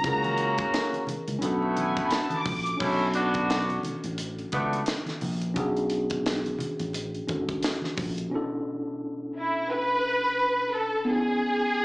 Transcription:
0.00 1.38 C#4 medium
0.00 1.39 E4 medium
0.00 0.74 A#5 loud
0.04 0.60 C#2 loud
0.04 1.06 A#3 medium
0.04 1.06 C#4 medium
0.04 1.06 F#4 medium
0.04 1.40 G#4 medium
0.04 1.41 A#4 medium
0.04 kick loud
0.04 closed hi-hat medium
0.04 muted conga soft
0.04 low conga medium
0.24 closed hi-hat soft
0.24 muted conga soft
0.24 high conga soft
0.38 closed hi-hat medium
0.58 kick medium
0.58 closed hi-hat medium
0.74 snare loud
0.74 closed hi-hat medium
0.74 muted conga soft
0.93 closed hi-hat soft
0.93 muted conga soft
1.07 muted fingered electric bass stroke soft
1.07 closed hi-hat medium
1.07 high conga medium
1.07 low conga medium
1.28 1.40 C#2 medium
1.28 closed hi-hat medium
1.39 1.98 B1 medium
1.39 2.44 A3 medium
1.39 2.44 B3 medium
1.39 2.76 C#4 medium
1.39 2.77 D4 medium
1.39 2.44 E4 medium
1.39 2.78 F#4 medium
1.39 closed hi-hat medium
1.39 muted conga soft
1.45 2.79 A4 medium
1.62 muted conga soft
1.77 2.05 G#5 medium
1.77 closed hi-hat medium
1.77 high conga medium
1.97 kick medium
1.97 closed hi-hat soft
2.07 2.12 B5 medium
2.07 closed hi-hat medium
2.07 muted conga soft
2.12 2.35 A5 medium
2.12 snare medium
2.30 closed hi-hat soft
2.30 muted conga soft
2.30 high conga medium
2.36 2.81 D6 medium
2.45 2.74 A#1 medium
2.45 kick loud
2.45 open hi-hat medium
2.45 low conga medium
2.66 closed hi-hat medium
2.77 3.80 B1 loud
2.77 3.08 A3 medium
2.77 5.51 C#4 medium
2.77 3.08 C#4 medium
2.77 5.52 D4 medium
2.77 3.08 E4 loud
2.77 5.53 F#4 medium
2.77 kick loud
2.77 crash medium
2.77 low conga medium
2.83 5.54 A4 medium
3.14 3.80 B3 medium
3.14 3.80 D4 medium
3.14 3.80 F#4 medium
3.14 closed hi-hat medium
3.34 kick medium
3.34 closed hi-hat medium
3.50 snare loud
3.50 closed hi-hat medium
3.69 closed hi-hat soft
3.69 muted conga soft
3.83 muted fingered electric bass stroke soft
3.83 closed hi-hat medium
3.83 high conga medium
3.83 low conga medium
4.04 4.44 A1 medium
4.04 closed hi-hat medium
4.18 closed hi-hat medium
4.18 muted conga soft
4.39 closed hi-hat soft
4.39 muted conga soft
4.52 4.81 C#2 medium
4.52 4.81 A3 medium
4.52 4.81 B3 medium
4.52 4.81 D4 medium
4.52 kick medium
4.52 closed hi-hat medium
4.52 high conga medium
4.73 closed hi-hat soft
4.86 snare loud
4.86 closed hi-hat medium
4.86 muted conga soft
5.06 snare soft
5.06 closed hi-hat soft
5.06 high conga medium
5.21 5.56 A#1 loud
5.21 open hi-hat medium
5.21 low conga medium
5.42 closed hi-hat medium
5.54 6.56 B1 loud
5.54 7.24 C#4 medium
5.54 7.25 D4 medium
5.54 7.26 F#4 medium
5.54 kick loud
5.54 closed hi-hat medium
5.54 muted conga soft
5.54 low conga medium
5.60 7.27 G#4 medium
5.77 closed hi-hat soft
5.90 closed hi-hat medium
6.10 kick medium
6.10 closed hi-hat medium
6.26 snare loud
6.26 closed hi-hat medium
6.45 closed hi-hat soft
6.45 muted conga soft
6.59 muted fingered electric bass stroke soft
6.59 closed hi-hat medium
6.59 high conga medium
6.59 low conga medium
6.80 7.20 A1 loud
6.80 closed hi-hat medium
6.93 closed hi-hat loud
6.93 muted conga soft
7.15 closed hi-hat soft
7.27 7.57 G#1 loud
7.27 8.30 C#4 medium
7.27 8.31 D4 medium
7.27 8.33 F#4 soft
7.27 8.33 A4 medium
7.27 kick medium
7.27 closed hi-hat medium
7.27 high conga medium
7.49 kick medium
7.49 closed hi-hat soft
7.62 snare loud
7.62 closed hi-hat medium
7.62 muted conga soft
7.82 snare soft
7.82 muted conga soft
7.82 high conga medium
7.97 8.26 A#1 medium
7.97 kick loud
7.97 open hi-hat medium
7.97 low conga medium
8.18 closed hi-hat medium
8.30 11.03 B2 medium
8.30 11.04 C#4 medium
8.30 11.04 D4 medium
8.34 11.05 E4 medium
8.34 11.06 A4 medium
9.37 9.68 E4 medium
9.71 10.74 B4 loud
10.73 11.08 A4 loud
11.05 11.85 B3 medium
11.05 11.85 C#4 medium
11.05 11.16 D4 soft
11.05 11.85 G#4 loud
11.11 11.85 G#4 medium
11.15 11.85 E4 medium

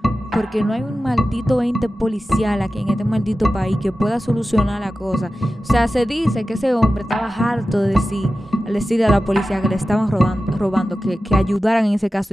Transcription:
0.04 taiko medium
0.04 taiko low-mid medium
0.04 taiko mid medium
0.04 taiko high medium
0.04 high woodblock soft
0.21 taiko high soft
0.33 taiko rim medium
0.33 taiko high soft
0.50 taiko high soft
0.60 taiko low-mid medium
0.60 taiko mid medium
0.60 taiko high medium
0.60 high woodblock soft
0.78 taiko low-mid medium
0.78 taiko mid medium
0.78 taiko high soft
0.89 taiko low-mid medium
0.89 taiko mid medium
0.89 taiko high soft
1.06 taiko low-mid medium
1.06 taiko mid medium
1.06 taiko high soft
1.18 taiko medium
1.18 taiko low-mid medium
1.18 taiko mid medium
1.18 taiko high medium
1.18 high woodblock medium
1.37 taiko high soft
1.46 taiko low-mid loud
1.46 taiko mid medium
1.46 taiko high medium
1.75 taiko high medium
1.75 high woodblock soft
1.93 taiko high soft
2.03 taiko high soft
2.21 taiko high soft
2.31 taiko medium
2.31 taiko low-mid medium
2.31 taiko mid medium
2.31 taiko high medium
2.31 high woodblock medium
2.50 taiko high soft
2.60 taiko low-mid medium
2.60 taiko mid medium
2.77 taiko low-mid medium
2.77 taiko mid medium
2.77 taiko high soft
2.88 taiko low-mid medium
2.88 taiko mid medium
2.88 taiko high medium
2.88 high woodblock soft
3.05 taiko low-mid medium
3.05 taiko mid medium
3.05 taiko high soft
3.16 taiko low-mid medium
3.16 taiko mid medium
3.16 taiko high soft
3.33 taiko low-mid medium
3.33 taiko mid medium
3.33 taiko high soft
3.44 taiko medium
3.44 taiko low-mid medium
3.44 taiko mid medium
3.44 taiko high medium
3.44 high woodblock medium
3.61 taiko low-mid medium
3.61 taiko mid medium
3.61 taiko high soft
3.73 taiko low-mid medium
3.73 taiko mid medium
3.73 taiko high soft
4.00 taiko low-mid medium
4.00 taiko mid medium
4.00 taiko high medium
4.00 high woodblock soft
4.18 taiko high soft
4.29 taiko low-mid medium
4.29 taiko mid loud
4.29 taiko high soft
4.46 taiko high soft
4.56 taiko medium
4.56 taiko low-mid medium
4.56 taiko mid medium
4.56 taiko high medium
4.56 high woodblock medium
4.74 taiko high soft
4.85 taiko high soft
5.02 taiko high soft
5.13 taiko low-mid loud
5.13 taiko mid medium
5.13 taiko high medium
5.13 high woodblock soft
5.31 taiko high soft
5.41 taiko low-mid medium
5.41 taiko mid medium
5.41 taiko high soft
5.41 high woodblock soft
5.59 taiko high soft
5.69 taiko loud
5.69 taiko low-mid medium
5.69 taiko mid medium
5.69 taiko high medium
5.69 high woodblock medium
5.88 taiko high soft
5.99 taiko high soft
6.25 taiko low-mid medium
6.25 taiko mid medium
6.25 taiko high medium
6.25 high woodblock soft
6.44 taiko high soft
6.55 taiko high medium
6.72 taiko high soft
6.82 taiko loud
6.82 taiko low-mid medium
6.82 taiko mid medium
6.82 taiko high medium
6.82 high woodblock medium
7.00 taiko high soft
7.11 taiko rim medium
7.12 taiko rim medium
7.12 taiko high medium
7.29 taiko high soft
7.39 taiko low-mid medium
7.39 taiko mid medium
7.39 taiko high medium
7.39 high woodblock soft
7.56 taiko low-mid medium
7.56 taiko mid medium
7.56 taiko high soft
7.68 taiko low-mid medium
7.68 taiko mid medium
7.68 taiko high medium
7.85 taiko low-mid medium
7.85 taiko mid medium
7.85 taiko high soft
7.95 taiko loud
7.95 taiko low-mid medium
7.95 taiko mid medium
7.95 taiko high medium
7.95 high woodblock medium
8.13 taiko high soft
8.24 taiko low-mid loud
8.24 taiko mid loud
8.24 taiko high medium
8.53 taiko high medium
8.53 high woodblock soft
8.70 taiko high soft
8.81 taiko high medium
8.98 taiko high soft
9.07 taiko loud
9.07 taiko low-mid medium
9.07 taiko mid medium
9.07 taiko high medium
9.07 high woodblock medium
9.27 taiko high soft
9.36 taiko rim medium
9.36 taiko high medium
9.53 taiko high soft
9.64 taiko low-mid medium
9.64 taiko mid medium
9.64 taiko high medium
9.64 high woodblock soft
9.81 taiko low-mid medium
9.81 taiko mid medium
9.81 taiko high soft
9.91 taiko low-mid medium
9.91 taiko mid medium
9.91 taiko high medium
10.08 taiko low-mid medium
10.08 taiko mid medium
10.08 taiko high soft
10.20 taiko loud
10.20 taiko low-mid loud
10.20 taiko mid medium
10.20 taiko high medium
10.20 high woodblock medium
10.37 taiko high soft
10.48 taiko low-mid loud
10.48 taiko mid loud
10.48 taiko high medium
10.76 taiko high medium
10.76 high woodblock soft
10.93 taiko high soft
11.05 taiko high medium
11.21 taiko high soft
11.32 taiko medium
11.32 taiko low-mid loud
11.32 taiko mid loud
11.32 taiko high medium
11.32 high woodblock medium
11.49 taiko high soft

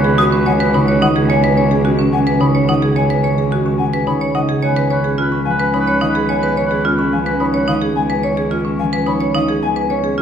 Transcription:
0.00 4.47 C#2 medium
0.00 0.72 C#3 medium
0.00 1.00 D#3 medium
0.00 0.44 F#3 medium
0.00 0.17 G#3 medium
0.00 1.28 B3 loud
0.00 1.56 C#4 medium
0.00 0.17 G#4 medium
0.00 0.20 B4 medium
0.00 0.72 C#5 medium
0.00 1.00 D#5 medium
0.00 0.45 G#5 loud
0.04 0.22 G#4 medium
0.18 1.83 G#3 medium
0.18 0.36 F#4 medium
0.18 1.83 G#4 medium
0.18 0.24 D#6 loud
0.28 0.48 B4 medium
0.32 0.50 C#4 medium
0.46 2.11 F#3 medium
0.46 0.64 C#5 medium
0.46 0.52 F#5 medium
0.46 1.27 G#5 medium
0.57 0.78 B4 medium
0.73 2.39 C#3 medium
0.73 0.92 D#4 medium
0.73 1.55 C#5 medium
0.73 0.80 B5 medium
0.87 1.07 B4 soft
0.87 1.06 C#5 medium
1.01 2.67 D#3 medium
1.01 1.20 D#4 loud
1.01 2.67 D#5 medium
1.01 1.08 F#5 medium
1.16 1.33 G#4 medium
1.29 2.94 B3 medium
1.29 1.47 C#5 medium
1.29 2.11 G#5 medium
1.29 1.36 G#5 medium
1.44 1.61 B4 loud
1.56 3.22 C#4 medium
1.56 2.38 C#5 medium
1.56 1.75 C#5 medium
1.71 1.89 G#4 medium
1.84 3.50 G#3 medium
1.84 2.03 F#4 medium
1.84 3.49 G#4 medium
1.99 2.17 C#4 medium
2.12 3.78 F#3 medium
2.12 2.19 F#5 medium
2.12 2.94 G#5 medium
2.27 2.44 B4 medium
2.40 4.06 C#3 medium
2.40 2.58 D#4 medium
2.40 3.22 C#5 medium
2.40 2.47 B5 medium
2.55 2.72 C#5 medium
2.68 4.33 D#3 medium
2.68 2.86 D#4 medium
2.68 4.33 D#5 medium
2.68 2.75 F#5 medium
2.82 3.00 G#4 medium
2.95 4.61 B3 medium
2.95 3.14 C#5 medium
2.95 3.77 G#5 medium
2.95 3.02 G#5 medium
3.10 3.28 B4 medium
3.23 4.89 C#4 medium
3.23 4.05 C#5 medium
3.23 3.42 C#5 medium
3.38 3.56 G#4 medium
3.50 5.17 G#3 medium
3.50 3.70 F#4 medium
3.50 5.16 G#4 medium
3.66 3.83 C#4 medium
3.78 4.64 F#3 medium
3.78 3.85 F#5 medium
3.78 4.61 G#5 medium
3.93 4.11 B4 medium
4.06 4.65 C#3 medium
4.06 4.25 D#4 medium
4.06 4.89 C#5 medium
4.06 4.13 B5 medium
4.21 4.39 C#5 medium
4.34 4.64 D#3 medium
4.34 4.53 D#4 medium
4.34 4.64 D#5 medium
4.34 4.41 F#5 medium
4.49 4.67 G#4 medium
4.62 10.21 C#2 medium
4.62 6.28 B3 medium
4.62 4.83 B4 soft
4.62 4.80 C#5 medium
4.62 5.44 G#5 medium
4.62 4.68 G#5 medium
4.76 4.94 B4 medium
4.90 6.56 C#4 medium
4.90 5.12 B4 soft
4.90 5.73 C#5 medium
4.90 5.08 C#5 medium
5.04 5.22 G#4 medium
5.17 6.83 G#3 medium
5.17 5.36 F4 medium
5.17 6.84 G#4 medium
5.17 5.41 B4 medium
5.32 5.50 C#4 medium
5.45 7.11 F3 medium
5.45 5.52 F5 medium
5.45 6.28 G#5 medium
5.50 5.70 B4 medium
5.60 5.78 B4 medium
5.74 5.92 D#4 medium
5.74 6.56 C#5 medium
5.74 5.79 B5 medium
5.79 5.99 B4 medium
5.88 6.05 C#5 medium
6.01 7.67 D#3 medium
6.01 6.19 D#4 medium
6.01 7.67 D#5 medium
6.01 6.07 F5 medium
6.09 6.29 B4 medium
6.15 6.33 G#4 medium
6.29 7.94 B3 medium
6.29 6.47 C#5 medium
6.29 6.35 G#5 medium
6.29 7.11 G#5 medium
6.37 6.57 B4 medium
6.43 6.61 B4 medium
6.57 8.22 C#4 medium
6.57 7.39 C#5 medium
6.57 6.75 C#5 medium
6.67 6.87 B4 medium
6.71 6.89 G#4 medium
6.85 8.50 G#3 medium
6.85 7.03 F4 medium
6.85 8.50 G#4 medium
6.95 7.17 C#4 medium
6.95 7.15 B4 medium
7.12 8.78 F3 medium
7.12 7.18 F5 medium
7.12 7.94 G#5 medium
7.24 7.44 B4 soft
7.24 7.44 B4 medium
7.40 7.58 D#4 medium
7.40 8.23 C#5 medium
7.40 7.46 B5 medium
7.53 7.73 B4 soft
7.53 7.72 C#5 medium
7.68 9.33 D#3 medium
7.68 7.86 D#4 medium
7.68 9.34 D#5 medium
7.68 7.74 F5 medium
7.82 8.00 G#4 medium
7.95 9.61 B3 medium
7.95 8.78 G#5 medium
7.95 8.02 G#5 medium
8.10 8.28 B4 medium
8.23 9.88 C#4 medium
8.23 8.41 C#5 medium
8.23 9.06 C#5 medium
8.37 8.55 G#4 medium
8.51 10.16 G#3 medium
8.51 8.69 F4 medium
8.51 10.17 G#4 medium
8.65 8.83 C#4 medium
8.79 10.21 F3 medium
8.79 8.85 F5 medium
8.79 9.61 G#5 medium
8.93 9.11 B4 medium
9.06 9.25 D#4 medium
9.06 9.89 C#5 medium
9.06 9.13 B5 medium
9.20 9.39 C#5 medium
9.34 10.21 D#3 medium
9.34 9.53 D#4 medium
9.34 10.21 D#5 medium
9.34 9.41 F5 medium
9.48 9.66 G#4 medium
9.62 10.21 B3 medium
9.62 10.21 G#5 medium
9.62 9.68 G#5 medium
9.76 9.94 B4 medium
9.90 10.21 C#4 medium
9.90 10.08 C#5 medium
9.90 10.21 C#5 medium
10.04 10.21 G#4 medium
10.17 10.21 G#3 medium
10.17 10.21 F4 medium

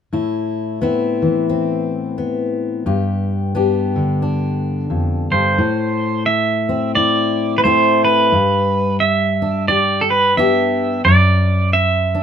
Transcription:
0.13 2.86 A2 soft
0.13 0.81 E4 soft
0.82 2.17 B3 soft
0.82 1.48 C4 soft
0.82 2.86 E4 soft
1.22 2.83 E3 soft
1.49 2.83 C4 soft
2.18 3.54 B3 soft
2.86 4.90 G2 soft
2.86 3.54 G4 soft
3.55 5.56 B3 soft
3.55 4.21 D4 soft
3.55 5.57 G4 soft
3.96 5.59 D3 soft
4.22 5.56 D4 soft
4.90 5.31 F2 soft
5.31 5.59 G2 soft
5.31 6.23 C5 soft
5.58 8.32 A2 medium
6.26 6.91 E5 medium
6.69 7.64 C4 soft
6.95 7.64 E4 medium
6.95 7.54 D5 medium
7.58 7.63 B4 soft
7.64 8.35 A3 soft
7.64 8.29 C4 soft
7.64 8.33 E4 soft
7.64 8.02 C5 medium
8.05 8.96 B4 medium
8.32 11.02 G2 medium
9.00 9.68 E5 medium
9.42 10.37 D4 soft
9.68 10.37 G4 soft
9.68 10.02 D5 medium
10.01 10.10 A4 soft
10.10 10.35 B4 medium
10.37 11.02 B3 soft
10.37 11.03 D4 soft
10.37 11.03 G4 soft
10.37 11.01 E5 medium
11.05 12.22 F#2 medium
11.05 11.73 D5 medium
11.73 12.22 E5 medium
12.15 12.22 D4 soft

